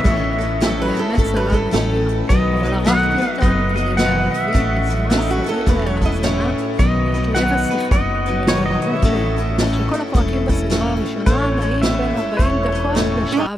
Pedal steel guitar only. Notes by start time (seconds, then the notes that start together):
Already playing: E5
2.29 D#5
2.87 F#5
3.42 D#5
3.76 D#5
3.97 F#5
4.32 E5
6.79 D#5
7.35 F#5
7.92 D#5
8.48 C#5
8.66 D#5
8.82 E5
11.26 C#5
11.82 E5
12.37 C#5